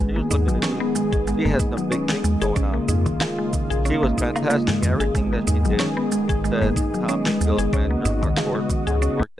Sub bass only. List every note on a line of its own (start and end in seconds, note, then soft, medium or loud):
0.00 0.22 G#1 medium
0.30 0.49 D#2 medium
0.48 0.58 G#1 medium
1.13 1.34 G#1 medium
1.45 1.55 F#1 medium
2.24 2.36 D#2 medium
2.41 2.52 F#1 medium
2.56 2.79 A#1 medium
2.89 3.08 F2 medium
3.06 3.17 A#1 medium
3.71 3.92 A#1 loud
4.03 4.13 G#1 medium
4.82 4.94 F2 medium
5.00 5.10 G#1 medium
5.15 5.38 G#1 medium
5.47 5.66 D#2 medium
5.65 5.75 G#1 medium
6.29 6.50 G#1 medium
6.61 6.71 F#1 medium
7.41 7.53 D#2 medium
7.58 7.68 F#1 loud
7.73 7.96 C#2 medium
8.05 8.24 G#1 medium
8.23 8.33 C#2 medium
8.87 9.08 C#2 loud
9.19 9.23 B1 medium